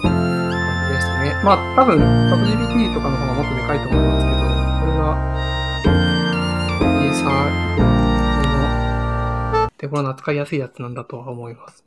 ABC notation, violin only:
X:1
M:4/4
L:1/16
Q:1/4=124
K:Bb
V:1 name="Violin"
f'4 a'8 c'4 | g'4 f'2 e'2 d'4 c'2 b2 | e'8 z4 b4 | g'4 f'3 d' e'4 c'4 |
b12 z4 |]